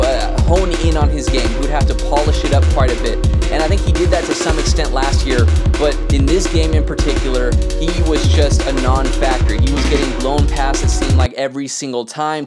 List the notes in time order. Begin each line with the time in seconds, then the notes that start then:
Already playing: D#1 D#4 F#4 A#4 C5
0.03 snare, closed hi-hat
0.12 closed hi-hat
0.20 closed hi-hat
0.38 D#1, kick, closed hi-hat
0.48 kick
0.56 snare, closed hi-hat
0.74 snare, closed hi-hat
0.84 kick
0.92 closed hi-hat
1.01 kick
1.27 D#1, snare, closed hi-hat
1.37 snare
1.45 D#1, snare, closed hi-hat
1.63 closed hi-hat
1.81 D#1, kick, closed hi-hat
1.91 closed hi-hat
1.99 closed hi-hat
2.17 snare, open hi-hat
2.26 kick
2.34 closed hi-hat
2.44 snare
2.52 D#2, closed hi-hat
2.62 snare
2.70 D#1, closed hi-hat
2.80 kick
2.88 snare, closed hi-hat
2.98 closed hi-hat
3.06 closed hi-hat
3.24 D#1, kick, closed hi-hat
3.34 kick
3.42 snare, closed hi-hat
3.60 snare, closed hi-hat
3.69 kick
3.78 closed hi-hat
3.87 kick
3.95 snare, open hi-hat
4.05 kick
4.13 snare, open hi-hat
4.23 snare
4.31 snare, open hi-hat
4.41 snare, open hi-hat
4.49 D#1, snare, open hi-hat
4.59 snare, open hi-hat
4.66 D#1 C#5, kick, closed hi-hat
4.76 closed hi-hat
4.85 closed hi-hat
5.03 snare, open hi-hat
5.12 kick
5.21 closed hi-hat
5.30 snare
5.38 D#2, closed hi-hat
5.48 snare
5.56 D#1, closed hi-hat
5.66 kick
5.74 snare, closed hi-hat
5.84 closed hi-hat
5.92 closed hi-hat
6.10 D#1, kick, closed hi-hat
6.19 kick
6.28 snare, closed hi-hat
6.45 snare, closed hi-hat
6.55 kick
6.63 closed hi-hat
6.73 kick
6.99 D#1, snare, closed hi-hat
7.09 snare
7.16 D#1, snare, closed hi-hat
7.34 closed hi-hat
7.52 D#1, kick, closed hi-hat
7.62 closed hi-hat
7.70 closed hi-hat
7.88 snare, open hi-hat
7.98 kick
8.06 closed hi-hat
8.16 snare
8.24 D#2, closed hi-hat
8.34 snare
8.42 D#1, closed hi-hat
8.51 kick
8.60 snare, closed hi-hat
8.69 closed hi-hat
8.77 snare, open hi-hat
8.87 kick
8.95 D#1, closed hi-hat
9.05 snare
9.13 closed hi-hat
9.23 snare
9.31 snare, closed hi-hat
9.41 kick
9.49 closed hi-hat
9.59 kick
9.67 A#1, closed hi-hat
9.77 snare
9.85 snare, closed hi-hat
9.94 D#1, snare
10.02 snare, closed hi-hat
10.20 closed hi-hat
10.38 D#1 F#5, kick, closed hi-hat
10.48 closed hi-hat
10.56 closed hi-hat
10.74 snare, open hi-hat
10.84 kick
10.92 closed hi-hat
11.02 snare
11.10 D#2, closed hi-hat
11.20 snare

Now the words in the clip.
uh, hone in on his game. He would have to polish it up quite a bit. And I think he did that to some extent last year, but in this game in particular, he was just a non factor. He was getting blown past, it seemed like every single time.